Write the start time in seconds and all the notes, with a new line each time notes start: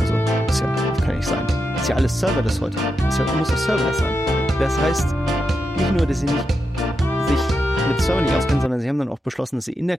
0.00 A1 E4 A4
0.26 E3 A3 C4 E4 G4 A4, closed hi-hat
0.48 C2 E4 G4, kick, cross-stick, closed hi-hat
0.76 E3 A3 C4 E4 G4 A4, closed hi-hat
0.98 F1 D4 F4, kick, closed hi-hat
1.26 A1 F3 A3 C4 D4 F4 A4, closed hi-hat
1.48 C2, kick, cross-stick, closed hi-hat
1.76 D2 F3 A3 C4 D4 F4 A4, closed hi-hat
1.98 A#1, kick, closed hi-hat
2.26 A1 F3 A3 A#3 D4 F4 A4, closed hi-hat
2.49 G1, kick, cross-stick, closed hi-hat
2.76 F3 A3 A#3 D4 F4 A4, closed hi-hat
2.99 C2 E4 G4, kick, closed hi-hat
3.26 D2 G3 A#3 C4 E4 G4 A#4, closed hi-hat
3.48 C2 G4 A#4, kick, cross-stick, closed hi-hat
3.76 G3 A#3 C4 E4 G4 A#4, closed hi-hat
3.99 A1 E4 A4, kick, closed hi-hat
4.26 C2 E3 A3 C4 E4 G4 A4, closed hi-hat
4.48 C2 E4 G4, kick, cross-stick, closed hi-hat
4.77 E3 A3 C4 E4 G4 A4, open hi-hat
4.99 F1 D4 F4, kick, closed hi-hat
5.27 G1 F3 A3 C4 D4 F4 A4, closed hi-hat
5.49 A1, kick, cross-stick, closed hi-hat
5.77 F1 F3 A3 C4 D4 F4 A4, closed hi-hat
5.99 A#1, kick, closed hi-hat
6.27 C2 F3 A3 A#3 D4 F4 A4, cross-stick, closed hi-hat
6.49 A#1, kick, cross-stick, closed hi-hat
6.77 F3 A3 A#3 D4 F4 A4, closed hi-hat
6.99 C2 E4 G4, kick, closed hi-hat
7.27 D2 G3 A#3 C4 E4 G4 A#4, closed hi-hat
7.49 C2 G4 A#4, kick, cross-stick, closed hi-hat
7.77 A#1 G3 A#3 C4 E4 G4 A#4, closed hi-hat
7.99 A1 E4 A4, kick, closed hi-hat
8.27 C2 E3 A3 C4 E4 G4 A4, closed hi-hat
8.49 C2 E4 G4, kick, cross-stick, closed hi-hat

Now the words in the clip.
Also, das ja, das kann nicht sein. Ist ja alles serverless heute. Ist ja, muss das serverless sein. Das heißt, nicht nur, dass sie nicht sich mit Server nicht auskennen, sondern sie haben dann auch beschlossen, dass sie in der